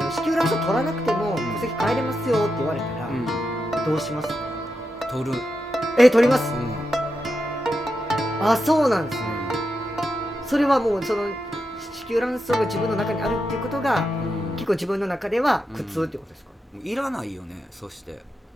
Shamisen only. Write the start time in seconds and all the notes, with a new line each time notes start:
Already playing: F4
0.18 E4
0.40 E4
1.08 F4
1.80 A4
3.73 E5
3.98 D5
4.24 D5
5.01 E5
5.74 E5
5.99 D5
6.23 D5
6.70 A#4
6.93 E5
7.66 A#4
7.87 A4
8.10 A4
9.02 F4
9.50 A#4
9.98 F4
10.46 A4
12.53 A4
13.49 F4
13.97 E4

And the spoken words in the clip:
の子宮卵巣を取らなくてもうん。戸籍変えれますよって言われたら、うんうん。どうします？取る。え取ります、うん。あそうなんですね、うん。それはもうその子宮卵巣が自分の中にあるっていうことがうん結構自分の中では苦痛ってことですか、もういらないよねそして